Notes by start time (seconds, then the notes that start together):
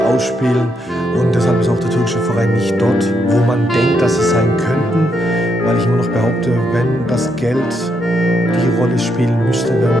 Already playing: C2 C3 C4 E4 G4 E5
0.39 C4 E4 G4
0.87 F2 C3 F4
1.13 E3 G4
1.35 F3 A3 C4 F4 A4
1.61 E3 G4
1.83 C3 A3 C4 F4
2.10 F3 A4
2.31 G2 G3 A#4
2.77 A#2 G3 A#3 D4 E4
3.22 A#2 G3 A#3 D4
3.69 F2 C3 F4
3.95 D#3 G4
4.16 F3 A4
4.20 A3 C4
4.41 D#3 G4
4.63 C3 F4
4.67 F3 A3 C4
4.87 F3 A4
5.11 A#1 F3 A#4
5.60 F3 A#3 D4 G#4
5.85 F3 G#4
6.07 F2 F3 A#3 D4 A#4
6.34 E2
6.56 D#2 A#2 F4
6.83 D#3 G4
6.99 G3 A#4
7.04 D#3 G3 A#3 D#4 A4
7.52 A#2 G3 A#3 D#4 F4
7.79 F3 A4
8.01 A#1 F3 A#4
8.46 A#2 F3 A#3 D4 E4
8.93 A#2 F3 A#3 D4
9.39 C2 E4
9.43 C3
9.65 E3 G4
9.86 E3 G3 C4 E4 A4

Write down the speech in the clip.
ausspielen. Und deshalb ist auch der türkische Verein nicht dort, wo man denkt, dass es sein könnten, mhm. weil ich immer noch behaupte, wenn das Geld die Rolle spielen müsste, wären